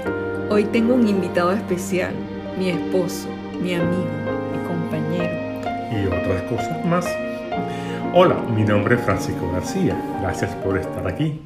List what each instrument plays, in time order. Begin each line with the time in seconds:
Already playing: string section D#4
0.05 grand piano G2 G3 D#4 F4 A#4, string section G3 F4 A#4
0.52 grand piano G3 D#4 F4
0.75 grand piano G3 D#4 F4
0.83 grand piano G4
1.94 string section G4
3.80 grand piano G#2 D#3 A#3 C4 G#4 C5, string section A#3 C4
4.27 grand piano A#3 C4 G#4 C5
4.52 grand piano A#3 C4 G#4
5.20 grand piano D#5
5.66 string section F4, grand piano F5
6.12 grand piano D#5
6.58 grand piano F5
7.06 grand piano D#5
7.52 grand piano F5
7.56 grand piano A#2 F3 A#3 C#4 G#4, string section C#4
8.03 grand piano A#3 C#4 F4
8.26 grand piano G3 A#3 C#4
8.97 grand piano G#5
9.43 string section G4, grand piano A#5
9.67 grand piano G5
9.91 grand piano G#5
10.14 grand piano G5
10.38 grand piano F5
10.62 grand piano D#5
10.84 grand piano C#5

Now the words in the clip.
Hoy tengo un invitado especial, mi esposo, mi amigo, mi compañero. Y otras cosas más. Hola, mi nombre es Francisco García. Gracias por estar aquí.